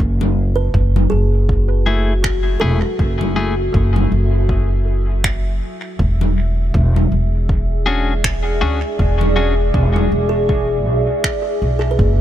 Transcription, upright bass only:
0.00 0.71 F#1 medium
0.74 1.08 F#1 medium
1.12 2.59 F#1 medium
2.62 2.81 E1 medium
2.99 3.71 F#1 medium
3.74 4.08 F#1 medium
4.12 5.59 F#1 medium
5.99 6.71 E1 medium
6.74 7.08 E1 medium
7.12 8.59 E1 medium
8.62 8.81 D2 medium
8.99 9.71 E1 medium
9.74 10.08 E1 medium
10.12 10.87 E1 medium
10.87 11.06 B1 medium
11.62 11.95 B1 medium
11.99 12.21 F#1 medium

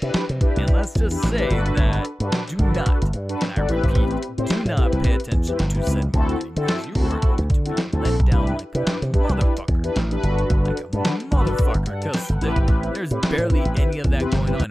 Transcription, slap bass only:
0.02 0.11 C3 loud
0.14 muted slap bass stroke soft
0.30 0.38 C3 medium
0.57 0.65 C2 medium
0.96 1.15 E2 medium
1.23 1.43 A1 medium
1.50 1.70 G1 medium
1.78 1.97 G1 loud
2.20 2.29 G2 loud
2.59 2.79 G1 medium
3.02 3.11 G1 medium
3.14 3.34 G2 loud
3.57 3.65 G1 medium
3.68 3.79 A1 medium
3.84 3.92 G#1 medium
3.96 4.15 A1 loud
4.38 4.47 A2 medium
4.50 muted slap bass stroke medium
4.65 4.74 A2 medium
4.93 5.01 C2 medium
5.32 5.52 E2 medium
5.59 5.79 G1 loud
5.87 6.07 C#2 medium
6.14 6.34 D2 loud
6.57 6.65 D3 medium
6.95 7.15 D2 medium
7.38 7.47 D2 medium
7.50 7.70 D3 medium
7.93 8.02 D2 medium
8.05 8.16 A#1 medium
8.20 8.29 B1 medium
8.32 8.52 C2 loud
8.75 8.83 C3 medium
8.87 muted slap bass stroke soft
9.02 9.11 C3 medium
9.29 9.38 C2 medium
9.68 9.88 E2 medium
9.96 10.16 A1 loud
10.23 10.43 G1 medium
10.50 10.70 G1 loud
10.93 11.02 G2 loud
11.32 11.52 G1 medium
11.75 11.83 G1 medium
11.87 12.07 G2 loud
12.29 12.38 G1 medium
12.41 12.52 A1 medium
12.56 12.65 G#1 medium
12.68 12.88 A1 loud
13.11 13.20 A2 loud
13.23 muted slap bass stroke soft
13.38 13.47 A2 medium
13.65 13.74 A1 medium
14.05 14.24 E2 medium
14.32 14.52 G1 medium
14.59 14.64 C#2 medium

